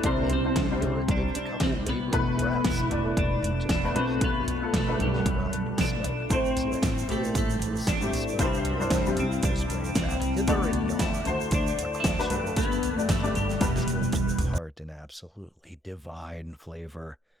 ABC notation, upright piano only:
X:1
M:4/4
L:1/16
Q:"Swing 16ths" 1/4=115
K:C
V:1 name="Upright piano"
[G,DEc]2 z [G,DEc] z [G,DEc]6 z4 z | [A,B,EB]4 z2 [A,B,Ed]4- [A,B,Ed] z2 [A,B,EB] [A,DFB]2- | [A,DFB]2 z [A,DFA] z [A,DFB]6 z4 z | [A,CEc]4 z2 [A,CEG]4- [A,CEG] z2 [A,CEG]2 z |
[G,DEc]2 z [G,DEc] z [G,DEG]6 z4 z | [A,D^Fd]4 z2 [A,DFc]4- [A,DFc] z2 [A,DFB] [A,DGB]2- | [A,DGB]2 z [A,DGd] z [A,DGd]3 [G,B,EB]6 z2 |]
V:2 name="Upright piano" clef=bass
C,6 z8 z2 | B,,6 z8 B,,2- | B,,4 z12 | z16 |
G,,6 z8 z2 | A,,6 z8 [G,,D,]2- | [G,,D,]4 z4 B,,6 z2 |]